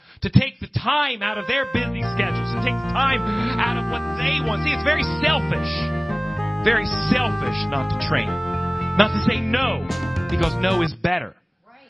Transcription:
1.22 C5
1.75 A#1 A#2 A#4
2.02 A#1 F4 G4
2.29 A#1 A#4
2.56 A#1 F4
2.83 A#1 F3
3.11 A#1 A4
3.38 A#1 A#3
3.65 A#1 F4 G4
3.92 D#2 D#3
4.20 D#2 F4
4.46 D#2 G4
4.74 D#2 F4
5.01 D#2 F3 A#4
5.27 D#2 G4
5.54 D#2 A#3 D5
5.81 D#2 F4
6.09 G#1 G#2 C5
6.37 G#1 D#4 G#4
6.64 G#1
6.91 G#1 D#4 G4
7.18 G#1 G#3
7.45 G#1 G#4
7.73 G#1 C4
8.00 G#1 D#4
8.27 F1 F3 A4
8.54 F1 F4
8.81 F1 A4
9.08 F1 D#4
9.22 F4
9.35 F1 C4
9.62 F1 A4
9.89 F1 C4 C5, snare
10.03 high tom
10.16 F1 F4, mid tom
10.29 floor tom
10.43 A#1 A#2 A#4, kick, closed hi-hat
10.70 A#1 D4 G4, closed hi-hat

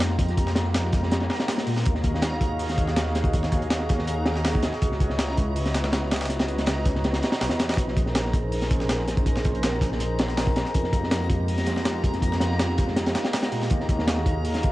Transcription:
Already playing: F2 G#3 A#3 D#4 F4 G4 A#5
0.00 snare, closed hi-hat
0.10 snare
0.19 kick, closed hi-hat
0.28 snare, closed hi-hat
0.37 kick, closed hi-hat
0.47 snare
0.55 snare, closed hi-hat
0.65 snare
0.74 snare, closed hi-hat
0.84 snare
0.92 G#3 A#3 D#4 F4 G4, kick, snare, closed hi-hat
1.02 F2, snare
1.11 snare, closed hi-hat
1.20 snare, closed hi-hat
1.30 snare, closed hi-hat
1.40 snare, closed hi-hat
1.48 snare, closed hi-hat, open hi-hat
1.58 snare, closed hi-hat
1.67 A#2, closed hi-hat, open hi-hat
1.76 snare
1.85 D#2, kick, closed hi-hat
1.95 snare
2.04 kick, closed hi-hat
2.14 snare
2.22 snare, closed hi-hat
2.32 snare
2.41 F#4 G#4 C#5 D#5 F5, kick, closed hi-hat
2.50 D#2
2.59 closed hi-hat, open hi-hat
2.69 snare, closed hi-hat
2.78 kick, closed hi-hat
2.88 snare
2.96 snare, closed hi-hat
3.07 snare
3.15 snare, closed hi-hat
3.24 kick, closed hi-hat
3.34 kick, closed hi-hat
3.43 snare
3.52 kick, closed hi-hat
3.62 closed hi-hat
3.71 snare, closed hi-hat
3.80 snare
3.89 F#4 G#4 C#5 D#5 F5, kick, snare, closed hi-hat
3.99 D#2, snare
4.07 closed hi-hat
4.26 D#2, snare, closed hi-hat
4.36 snare
4.45 snare, closed hi-hat, open hi-hat
4.55 kick
4.63 snare, closed hi-hat
4.72 snare
4.82 C#2, kick, closed hi-hat
4.92 snare
5.00 kick, closed hi-hat
5.10 snare
5.19 snare, closed hi-hat
5.28 snare
5.37 E4 F#4 B4 C#5 D#5, kick, closed hi-hat
5.47 C#2
5.56 closed hi-hat, open hi-hat
5.65 snare, closed hi-hat
5.74 snare, closed hi-hat
5.84 snare, closed hi-hat
5.93 snare, closed hi-hat
6.03 snare
6.11 snare, closed hi-hat
6.16 snare, closed hi-hat
6.21 snare, closed hi-hat
6.25 snare, closed hi-hat
6.29 snare, closed hi-hat
6.39 snare, closed hi-hat
6.48 snare, closed hi-hat
6.58 snare, closed hi-hat
6.66 snare, closed hi-hat
6.77 snare
6.85 E4 F#4 B4 C#5 D#5, kick, snare, closed hi-hat
6.95 C#2, snare
7.04 snare, closed hi-hat
7.13 snare, closed hi-hat
7.22 snare, closed hi-hat
7.32 snare, closed hi-hat
7.41 B1, snare, closed hi-hat, open hi-hat
7.49 E2, snare, closed hi-hat
7.59 snare, closed hi-hat
7.69 snare, closed hi-hat
7.74 A#1, kick, snare, closed hi-hat
7.78 A#5, closed hi-hat
7.88 snare
7.96 kick, closed hi-hat
8.06 snare
8.15 snare, closed hi-hat
8.25 snare
8.33 C#4 D#4 G#4 A#4 C5, kick, closed hi-hat
8.43 A#1
8.52 closed hi-hat, open hi-hat
8.62 snare, closed hi-hat
8.71 kick, closed hi-hat
8.80 snare
8.89 snare, closed hi-hat
8.99 snare
9.08 snare, closed hi-hat
9.17 kick, closed hi-hat
9.26 kick, closed hi-hat
9.36 snare
9.44 kick, closed hi-hat
9.55 closed hi-hat
9.63 snare, closed hi-hat
9.73 snare
9.81 C#4 D#4 G#4 A#4 C5, kick, snare, closed hi-hat
9.91 A#1, snare
10.00 closed hi-hat
10.19 A#1, snare, closed hi-hat
10.28 snare
10.37 snare, closed hi-hat, open hi-hat
10.47 kick
10.56 snare, closed hi-hat
10.65 snare
10.74 F2, kick, closed hi-hat
10.84 snare
10.93 kick, closed hi-hat
11.03 snare
11.11 snare, closed hi-hat
11.21 snare
11.30 G#3 A#3 D#4 F4 G4, kick, closed hi-hat
11.40 F2
11.48 closed hi-hat, open hi-hat
11.58 snare, closed hi-hat
11.66 snare, closed hi-hat
11.76 snare
11.85 snare, closed hi-hat
11.95 snare
12.04 kick, closed hi-hat
12.13 snare, closed hi-hat
12.22 kick, closed hi-hat
12.32 snare
12.40 snare, closed hi-hat
12.51 snare
12.59 snare, closed hi-hat
12.69 snare
12.78 G#3 A#3 D#4 F4 G4, kick, snare, closed hi-hat
12.88 F2, snare
12.96 snare, closed hi-hat
13.06 snare, closed hi-hat
13.15 snare, closed hi-hat
13.24 snare, closed hi-hat
13.33 snare, closed hi-hat, open hi-hat
13.43 snare, closed hi-hat
13.52 A#2, closed hi-hat, open hi-hat
13.62 snare
13.70 D#2, kick, closed hi-hat
13.80 snare
13.89 kick, closed hi-hat
13.99 snare
14.07 snare, closed hi-hat
14.17 snare
14.26 F#4 G#4 C#5 D#5 F5, kick, closed hi-hat
14.36 D#2
14.45 closed hi-hat, open hi-hat
14.54 snare, closed hi-hat
14.63 kick, closed hi-hat

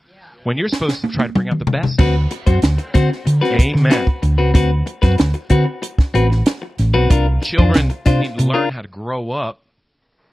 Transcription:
0.72 snare
0.88 snare
1.04 high tom
1.19 high tom
1.35 mid tom
1.51 mid tom
1.67 floor tom
1.83 floor tom
1.99 D2 C4 F#4 B4, kick, crash
2.31 muted clean electric guitar stroke, closed hi-hat
2.46 F#2 C4 F#4 C5, kick, closed hi-hat
2.62 D2, muted clean electric guitar stroke, snare, closed hi-hat
2.78 muted clean electric guitar stroke, closed hi-hat
2.94 D3 C4 F#4 C5, kick, snare, closed hi-hat
3.10 muted clean electric guitar stroke, snare
3.26 D3, muted clean electric guitar stroke, closed hi-hat
3.41 C4 F#4 B4, snare
3.57 muted clean electric guitar stroke, muted fingered electric bass stroke, kick, closed hi-hat
3.74 D3, muted clean electric guitar stroke, snare
3.90 C4 F#4 B4, snare, closed hi-hat
4.07 kick
4.22 D2, muted clean electric guitar stroke, closed hi-hat
4.38 C#2 C4 F#4 B4
4.54 D2 C4 F#4 B4, kick, closed hi-hat
4.86 muted clean electric guitar stroke, closed hi-hat
5.02 F#2 C4 F#4 B4, kick, snare, closed hi-hat
5.18 D2, muted clean electric guitar stroke, snare, closed hi-hat
5.34 muted clean electric guitar stroke, closed hi-hat
5.50 D3 C4 F#4 B4, kick, closed hi-hat
5.66 muted clean electric guitar stroke
5.82 muted clean electric guitar stroke, closed hi-hat
5.98 muted fingered electric bass stroke, kick, snare
6.14 A1 C4 F#4 B4, closed hi-hat
6.30 muted clean electric guitar stroke, snare
6.46 muted clean electric guitar stroke, snare, closed hi-hat
6.62 muted clean electric guitar stroke
6.78 A1, snare, closed hi-hat
6.94 B1 C4 F#4 B4
7.10 C2 D4 F4 A#4, kick, closed hi-hat
7.42 muted clean electric guitar stroke, closed hi-hat
7.58 F2 D4 F4 C5, kick
7.74 C2, muted clean electric guitar stroke, snare, closed hi-hat
7.90 muted clean electric guitar stroke, closed hi-hat
8.06 C3 D4 F4 C5, kick, snare, closed hi-hat
8.22 muted clean electric guitar stroke, snare
8.38 C3, muted clean electric guitar stroke, closed hi-hat
8.54 D4 F4 A#4

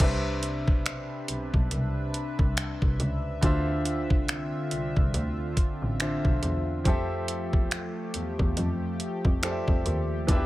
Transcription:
0.00 C2 C3 C4 D4 B4 E5, kick, closed hi-hat, crash
0.43 closed hi-hat
0.68 B1, kick
0.86 finger snap, closed hi-hat
1.28 B1, closed hi-hat
1.54 B1, kick
1.71 C2, closed hi-hat
2.14 closed hi-hat
2.39 C2, kick
2.57 finger snap, closed hi-hat
2.82 C2, kick
3.00 C#2, closed hi-hat
3.41 D2 D3 C4 D4 F4 C5, kick, closed hi-hat
3.46 E5
3.85 closed hi-hat
4.10 C2, kick
4.28 finger snap, closed hi-hat
4.71 C2, closed hi-hat
4.97 C2, kick
5.14 D2, closed hi-hat
5.57 kick, closed hi-hat
5.82 A1
6.00 D3 D4 F4 C5 E5, finger snap, closed hi-hat
6.25 B1, kick
6.43 E2, closed hi-hat
6.84 F2 F3 A3 C4 G4 A4, kick, closed hi-hat
6.89 E5
7.28 closed hi-hat
7.53 E2, kick
7.71 finger snap, closed hi-hat
8.14 E2, closed hi-hat
8.39 E2, kick
8.57 F2, closed hi-hat
9.00 closed hi-hat
9.25 F2, kick
9.42 F3 C4 G4 A4 D5, finger snap, closed hi-hat
9.51 E5
9.68 F2, kick
9.86 D#2, closed hi-hat
10.27 E2 E3 B3 D4 F4 B4, kick, closed hi-hat
10.32 E5
10.36 G4

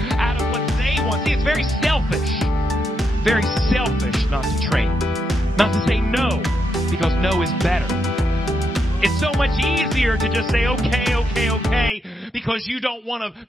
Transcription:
Already playing: D3 A3
0.10 D2 G3 D4 G4 A4 A5, kick, closed hi-hat
0.39 D4 G4 A4, closed hi-hat
0.54 closed hi-hat
0.68 D2 A3, kick, snare, closed hi-hat
0.97 E2 D4 G4 A4 A5, closed hi-hat
1.12 closed hi-hat
1.26 D2 G4, kick, closed hi-hat
1.55 C2 A3, closed hi-hat
1.69 closed hi-hat
1.84 D2 A5, kick, snare, clap, closed hi-hat
2.12 D2 G4, open hi-hat
2.27 closed hi-hat
2.41 D2 A3 D4 G4 A4, kick, closed hi-hat
2.70 A5, closed hi-hat
2.85 closed hi-hat
2.99 D2 G4, kick, snare, closed hi-hat
3.28 E2 A3 D4 G4 A4, closed hi-hat
3.42 D4 G4 B4, closed hi-hat
3.57 D2, kick, closed hi-hat
3.85 C2 G4, closed hi-hat
4.00 closed hi-hat
4.14 D2 A3, kick, snare, clap, closed hi-hat
4.43 D2 A5, open hi-hat
4.58 closed hi-hat
4.72 E2 E3 B3 E4 G4 B4 B5, kick, closed hi-hat
5.01 E4 G4 B4, closed hi-hat
5.15 closed hi-hat
5.30 E2 B3, kick, snare, closed hi-hat
5.58 F#2 E4 G4 B4 B5, closed hi-hat
5.73 closed hi-hat
5.87 E2 G4, kick, closed hi-hat
6.16 D2 B3, closed hi-hat
6.31 closed hi-hat
6.45 E2 B5, kick, snare, clap, closed hi-hat
6.74 E2 G4, open hi-hat
6.88 closed hi-hat
7.03 E2 B3 E4 G4 B4, kick, closed hi-hat
7.32 B5, closed hi-hat
7.46 closed hi-hat
7.61 E2 G4, kick, snare, closed hi-hat
7.89 F#2 B3 E4 G4 B4, closed hi-hat
8.04 E4 G4 B4, closed hi-hat
8.18 E2, kick, closed hi-hat
8.47 D2 G4, closed hi-hat
8.62 closed hi-hat
8.76 E2 B3, kick, snare, clap, closed hi-hat
9.05 E2 B5, open hi-hat
9.19 closed hi-hat
9.33 D2 D3 A3 D4 G4 A4 A5, kick, closed hi-hat
9.62 D4 G4 A4, closed hi-hat
9.77 closed hi-hat
9.91 D2 A3, kick, snare, closed hi-hat
10.20 E2 D4 G4 A4 A5, closed hi-hat
10.35 closed hi-hat
10.49 D2 G4, kick, closed hi-hat
10.78 C2 A3, closed hi-hat
10.92 closed hi-hat
11.07 D2 A5, kick, snare, clap, closed hi-hat
11.36 D2 G4, open hi-hat
11.50 closed hi-hat
11.64 D2 A3 D4 G4 A4 F#5, kick, closed hi-hat

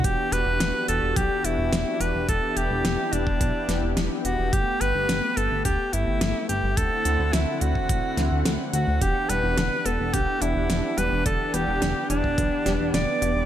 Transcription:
0.04 E1 E3 B3 D4 F#4 G4, kick, closed hi-hat
0.32 E1 B4, closed hi-hat
0.46 E1
0.60 E1, snare, closed hi-hat
0.88 E1 A4, closed hi-hat
1.02 E1
1.16 B1 G4, kick, closed hi-hat
1.44 E1 E4, closed hi-hat
1.58 E1
1.72 E1, snare, closed hi-hat
2.00 E1 B4, closed hi-hat
2.14 E1
2.29 E1 E4 A4, kick, closed hi-hat
2.56 E1 G4, closed hi-hat
2.71 E1
2.85 E1, snare, closed hi-hat
3.13 E1 D4, closed hi-hat
3.27 E1, kick
3.41 B1, kick, closed hi-hat
3.69 E1, snare, closed hi-hat
3.83 E1
3.97 E1, snare, closed hi-hat
4.25 E1 F#4, closed hi-hat
4.39 E1
4.53 G1 A3 G4, kick, closed hi-hat
4.81 G1 B4, closed hi-hat
4.95 G1
5.09 G1, snare, closed hi-hat
5.37 G1 A4, closed hi-hat
5.51 G1
5.65 D2 G4, kick, closed hi-hat
5.93 G1 E4, closed hi-hat
6.07 G1
6.21 G1, snare, closed hi-hat
6.49 G1 G4, closed hi-hat
6.63 G1
6.77 D2 D3 C4 E4 A4 F#5, kick, closed hi-hat
7.05 D2, closed hi-hat
7.19 D2
7.33 D2 E4, snare, closed hi-hat
7.61 D2 F#4, closed hi-hat
7.75 D2, kick
7.89 A1, kick, closed hi-hat
8.17 D2, snare, closed hi-hat
8.31 D2
8.45 D2, snare, closed hi-hat
8.73 D2 F#4, closed hi-hat
8.87 D2
9.01 E1 D3 E3 B3 D4 G4, kick, closed hi-hat
9.29 E1 G3 B4, closed hi-hat
9.43 E1
9.57 E1 D3, snare, closed hi-hat
9.86 E1 B3 A4, closed hi-hat
10.00 E1
10.13 B1 D3 G4, kick, closed hi-hat
10.42 E1 D4 E4, closed hi-hat
10.56 E1
10.70 E1 D3, snare, closed hi-hat
10.98 E1 G3 B4, closed hi-hat
11.12 E1
11.26 E1 D3 A4, kick, closed hi-hat
11.54 E1 B3 G4, closed hi-hat
11.68 E1
11.82 E1 D3, snare, closed hi-hat
12.10 E1 D4, closed hi-hat
12.24 E1, kick
12.38 B1 D3, kick, closed hi-hat
12.66 E1 G3, snare, closed hi-hat
12.80 E1
12.94 E1 D3 D5, snare, closed hi-hat
13.22 E1 B3, closed hi-hat
13.36 E1

